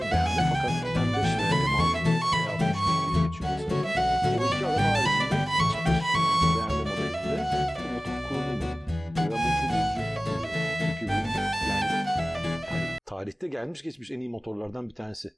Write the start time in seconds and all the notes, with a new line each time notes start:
0.01 E5, muted upright bass stroke
0.11 E2 E3 B3 D4 G#4 F#5
0.26 G#5
0.38 C#2 E3 B3 D4 G#4 F#5
0.55 G5
0.66 B1 E3 B3 D4 G#4 G#5
0.85 B4
0.95 G#1 E3 B3 D4 G#4 D5
1.14 F#5
1.22 A1 B2 E3 A3 C#4 A4 G5
1.39 A5
1.49 C#2 B2 E3 A3 C#4 A4 B5
1.67 C6
1.77 E2 B2 E3 A3 C#4 A4 C#6
1.96 E5
2.04 B2 E3 A3 C#4 A4 A5
2.21 C#6
2.32 A2 C#3 E3 A3 C#4 G4 B5
2.49 E5
2.59 G2 C#3 E3 A3 C#4 G4 G5
2.77 C#6
2.86 F#2 C#3 E3 A3 C#4 G4
3.12 E2 C#3 E3 A3 C#4 G4
3.40 D2 D3 F#3 A3 C#4 F#4
3.44 F#5
3.60 A4
3.68 C#2 D3 F#3 A3 C#4 F#4 C#5
3.83 E5, muted upright bass stroke
3.95 B1 D3 F#3 A3 C#4 F#4 F#5
4.22 A1 D3 F#3 A3 C#4 F#4
4.40 C#5
4.50 G1 D3 G3 B3 D4 G4 D5
4.66 F#5
4.76 A1 D3 G3 B3 D4 G4 G5
4.95 A5
5.04 B1 D3 G3 B3 D4 G4 B5
5.21 D5
5.31 G1 D3 G3 B3 D4 G4 G5
5.49 B5
5.58 A1 C#3 E3 A3 C#4 G4 C#6
5.75 E5, muted upright bass stroke
5.86 C#2 C#3 E3 A3 C#4 G4 G5
6.02 B5, muted upright bass stroke
6.14 F#2 C#3 E3 A3 C#4 G4 C#6
6.41 E2 C#3 E3 A3 C#4 G4
6.68 D2 D3 F#3 A3 C#4 F#4 C#5
6.86 D5
6.95 E2 D3 F#3 A3 C#4 F#4
7.14 E5
7.23 D2 D3 F#3 A3 C#4 F#4
7.41 F#5
7.50 C#2 D3 F#3 A3 C#4 F#4
7.68 E5
7.78 B1 B2 F#3 B3 D4 F#4 D5
8.05 B1 B2 F#3 B3 D4 F#4
8.32 C#2 B2 F#3 B3 D4 F#4
8.59 D2 B2 F#3 B3 D4 F#4
8.87 E2 E3 B3 D4 G#4
9.15 D2 E3 B3 D4 G#4 F#5
9.33 G#5
9.42 C#2 E3 B3 D4 G#4
9.70 B1 E3 B3 D4 G#4 F#5
9.97 A1 C#3 E3 A3 C#4 A4 E5
10.16 C#5
10.25 C#3 E3 A3 C#4 A4
10.44 E5
10.52 E2 C#3 E3 A3 C#4 A4
10.80 C#3 E3 A3 C#4 A4
11.06 G1 G3 B3 D4 A4 G5
11.27 A5
11.34 G3 B3 D4 A4 G5
11.53 A5
11.61 D2 G3 B3 D4 A4
11.82 G5
11.89 G3 B3 D4 A4
12.07 F#5
12.15 E1 E3 B3 D4 G#4 E5
12.35 D5
12.43 E3 B3 D4 G#4
12.53 D5
12.63 E5
12.70 B1 E3 B3 D4 G#4